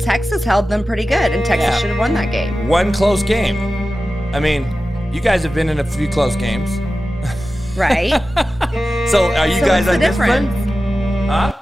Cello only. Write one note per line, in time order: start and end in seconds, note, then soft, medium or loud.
1.07 2.10 A#3 loud
2.08 2.80 G#3 medium
2.79 2.98 G3 medium
2.98 3.98 G3 medium
3.96 4.93 F3 medium
4.93 5.93 F3 medium
5.91 6.86 G3 medium
6.85 7.56 F3 medium
8.72 9.71 A#3 loud
9.69 10.43 G#3 medium
10.42 10.64 G3 medium
10.65 11.51 G3 medium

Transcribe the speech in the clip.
Texas held them pretty good, and Texas Yeah. should have won that game. One close game. I mean, you guys have been in a few close games. Right? So are you So guys undisciplined? difference? Huh?